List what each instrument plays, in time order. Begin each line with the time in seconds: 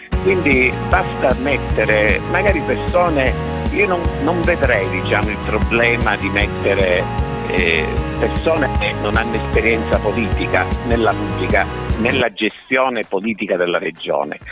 0.12 picked electric bass F#1, overdriven electric guitar F#3 G#3 C#4 F#4 A#4, clean electric guitar F#3, transistor combo organ F#4 G#4 A#4, kick, crash, tambourine
0.32 picked electric bass F#1, clean electric guitar C#4, open hi-hat, tambourine
0.42 overdriven electric guitar C#4 F#4 A#4
0.52 picked electric bass C#2, clean electric guitar A#3, kick, snare, hi-hat pedal, ride, tambourine
0.71 picked electric bass A#1, overdriven electric guitar G#3 C#4 F#4 A#4, clean electric guitar F#4, open hi-hat, tambourine
0.82 clean electric guitar G#4
0.91 picked electric bass C#2, clean electric guitar A#3, kick, hi-hat pedal, ride, tambourine
1.11 picked electric bass A#1, clean electric guitar B3, open hi-hat, tambourine
1.20 clean electric guitar C#4, overdriven electric guitar C#4 F#4 A#4
1.30 picked electric bass D#2, overdriven electric guitar G#3 C#4 F#4 A#4, clean electric guitar A#3, kick, snare, hi-hat pedal, ride, tambourine
1.50 picked electric bass B1, overdriven electric guitar G#3 C#4 F#4 A#4, clean electric guitar C#4, open hi-hat, tambourine
1.69 picked electric bass C#2, overdriven electric guitar C#3 G#3 C#4 D#4 G#4, clean electric guitar D#3, transistor combo organ D#4 G#4 C#5, kick, hi-hat pedal, ride
1.89 picked electric bass C#2, clean electric guitar C#4, open hi-hat, tambourine
1.99 overdriven electric guitar C#4 D#4 G#4
2.08 picked electric bass G#1, clean electric guitar G#3, kick, snare, hi-hat pedal, ride, tambourine
2.28 picked electric bass B1, overdriven electric guitar G#3 C#4 D#4 G#4, clean electric guitar G#4, open hi-hat, tambourine
2.48 picked electric bass A#1, clean electric guitar G#3, kick, hi-hat pedal, ride, tambourine
2.67 picked electric bass G#1, clean electric guitar C#4, open hi-hat
2.77 overdriven electric guitar C#4 D#4 G#4
2.87 overdriven electric guitar G#3 C#4 D#4 G#4, clean electric guitar G#3, kick, snare, hi-hat pedal, ride, tambourine
3.06 picked electric bass C#2, overdriven electric guitar G#3 C#4 D#4 G#4, clean electric guitar C#4, open hi-hat, tambourine
3.26 picked electric bass D#2, overdriven electric guitar D#3 F#3 C#4 D#4 A#4, clean electric guitar A#3, transistor combo organ D#4 F#4 C#5, kick, hi-hat pedal, ride
3.46 picked electric bass D#2, clean electric guitar C#4, open hi-hat, tambourine
3.56 overdriven electric guitar C#4 D#4 A#4
3.65 picked electric bass A#1, clean electric guitar A#3, kick, snare, hi-hat pedal, ride, tambourine
3.85 picked electric bass F#1, overdriven electric guitar F#3 C#4 D#4 A#4, clean electric guitar F#4, open hi-hat, tambourine
4.05 picked electric bass C#2, clean electric guitar A#3, kick, hi-hat pedal, ride, tambourine
4.24 picked electric bass A#1, clean electric guitar C#4, open hi-hat
4.34 overdriven electric guitar C#4 D#4 A#4
4.43 picked electric bass D#2, overdriven electric guitar F#3 C#4 D#4 A#4, clean electric guitar A#3, kick, snare, hi-hat pedal, ride, tambourine
4.63 picked electric bass G#1, overdriven electric guitar F#3 B3 D#4 B4, clean electric guitar F#3, transistor combo organ F#4 G#4 B4, kick, open hi-hat, tambourine
4.83 picked electric bass G#1, overdriven electric guitar G#2 D#3 F#3 B3 D#4 B4, clean electric guitar F#3, hi-hat pedal, ride, tambourine
5.03 picked electric bass G#1, clean electric guitar D#4, open hi-hat, tambourine
5.13 overdriven electric guitar F#3 B3 D#4 B4
5.22 picked electric bass D#2, clean electric guitar B3, kick, snare, hi-hat pedal, ride, tambourine
5.42 picked electric bass C#2, overdriven electric guitar F#3 B3 D#4 B4, clean electric guitar F#4, open hi-hat, tambourine
5.61 picked electric bass B1, clean electric guitar B3, kick, hi-hat pedal, ride, tambourine
5.81 picked electric bass B1, clean electric guitar C#4, transistor combo organ D#5, open hi-hat
5.91 overdriven electric guitar F#3 B3 D#4 B4, clean electric guitar D#4
6.01 overdriven electric guitar F#3 B3 D#4 B4, clean electric guitar B3, transistor combo organ F#5, kick, snare, hi-hat pedal, ride, tambourine
6.20 picked electric bass F1, overdriven electric guitar F#3 B3 D#4 B4, clean electric guitar D#4, transistor combo organ C#6, open hi-hat, tambourine
6.39 picked electric bass F#1, overdriven electric guitar F#3 G#3 C#4 F#4 A#4, clean electric guitar F#3, transistor combo organ F#4 G#4 A#4, kick, hi-hat pedal, ride, tambourine
6.59 picked electric bass F#1, clean electric guitar C#4, open hi-hat, tambourine
6.70 overdriven electric guitar C#4 F#4 A#4
6.79 picked electric bass C#2, clean electric guitar A#3, kick, snare, hi-hat pedal, ride, tambourine
6.98 picked electric bass A#1, overdriven electric guitar G#3 C#4 F#4 A#4, clean electric guitar G#4, open hi-hat, tambourine
7.18 picked electric bass C#2, clean electric guitar A#3, kick, hi-hat pedal, ride, tambourine
7.37 picked electric bass A#1, clean electric guitar B3, open hi-hat, tambourine
7.47 clean electric guitar C#4, overdriven electric guitar C#4 F#4 A#4
7.57 picked electric bass D#2, overdriven electric guitar G#3 C#4 F#4 A#4, clean electric guitar A#3, kick, snare, hi-hat pedal, ride, tambourine
7.76 picked electric bass B1, overdriven electric guitar G#3 C#4 F#4 A#4, clean electric guitar C#4, open hi-hat, tambourine
7.96 picked electric bass C#2, overdriven electric guitar C#3 G#3 C#4 D#4 G#4, clean electric guitar D#3, transistor combo organ D#4 G#4 C#5, kick, hi-hat pedal, ride, tambourine
8.15 picked electric bass C#2, clean electric guitar C#4, open hi-hat, tambourine
8.25 overdriven electric guitar C#4 D#4 G#4
8.35 picked electric bass G#1, clean electric guitar G#3, kick, snare, hi-hat pedal, ride, tambourine
8.54 picked electric bass B1, overdriven electric guitar G#3 C#4 D#4 G#4, clean electric guitar G#4, open hi-hat, tambourine
8.75 picked electric bass A#1, clean electric guitar G#3, kick, hi-hat pedal, ride, tambourine
8.94 picked electric bass G#1, clean electric guitar C#4, open hi-hat
9.03 overdriven electric guitar C#4 D#4 G#4
9.13 overdriven electric guitar G#3 C#4 D#4 G#4, clean electric guitar G#3, kick, snare, hi-hat pedal, ride, tambourine
9.33 picked electric bass C#2, overdriven electric guitar G#3 C#4 D#4 G#4, clean electric guitar C#4, open hi-hat, tambourine
9.53 picked electric bass D#2, overdriven electric guitar D#3 F#3 C#4 D#4 A#4, clean electric guitar A#3, transistor combo organ D#4 F#4 C#5, kick, hi-hat pedal, ride, tambourine
9.72 picked electric bass D#2, clean electric guitar C#4, open hi-hat, tambourine
9.82 overdriven electric guitar C#4 D#4 A#4
9.92 picked electric bass A#1, clean electric guitar A#3, kick, snare, hi-hat pedal, ride, tambourine
10.11 picked electric bass F#1, overdriven electric guitar F#3 C#4 D#4 A#4, clean electric guitar F#4, open hi-hat, tambourine
10.31 picked electric bass A#1, clean electric guitar A#3, kick, hi-hat pedal, ride, tambourine
10.51 picked electric bass F#1, clean electric guitar C#4, open hi-hat, tambourine
10.61 overdriven electric guitar C#4 D#4 A#4
10.71 picked electric bass A#1, overdriven electric guitar F#3 C#4 D#4 A#4, clean electric guitar A#3, kick, snare, hi-hat pedal, ride, tambourine
10.90 picked electric bass G#1, overdriven electric guitar D#3 F#3 B3 D#4, clean electric guitar D#3, transistor combo organ F#4 G#4 B4, kick, open hi-hat, tambourine
11.09 picked electric bass G#1, overdriven electric guitar G#2 D#3 F#3 B3 D#4, clean electric guitar D#3, hi-hat pedal, ride, tambourine
11.30 picked electric bass G#1, clean electric guitar D#4, open hi-hat, tambourine
11.40 overdriven electric guitar F#3 B3 D#4
11.49 picked electric bass D#2, clean electric guitar B3, kick, snare, hi-hat pedal, ride, tambourine
11.70 picked electric bass B1, overdriven electric guitar D#3 F#3 B3 D#4, clean electric guitar F#4, open hi-hat, tambourine
11.89 picked electric bass F#1, overdriven electric guitar F#2 C#3 F3 A#3 C#4, clean electric guitar F3, transistor combo organ F#3 F4 A#4, kick, snare, tambourine
12.09 picked electric bass F#1, clean electric guitar A#3, snare, tambourine
12.18 overdriven electric guitar C#4